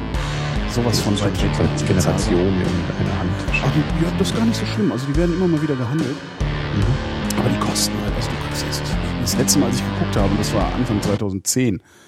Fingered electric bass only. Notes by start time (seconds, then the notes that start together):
0.14 D1
0.55 G#1
1.39 D1
2.22 F1
2.63 G1
3.47 D1
3.90 F1
4.31 A1
6.40 D1
6.82 D1
7.23 G#1
8.08 D1
8.93 F1
9.33 G1
10.18 D1
10.61 F1
11.01 A1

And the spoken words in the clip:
sowas von weit weg unbezahlbar. Generationen in einer Hand. Ah, ja, das ist gar nicht so schlimm. Also die werden immer mal wieder gehandelt. Mhm. Aber die kosten halt, also du kriegst, also ich, ich- das letzte Mal, als ich geguckt habe, und das war Anfang 2010,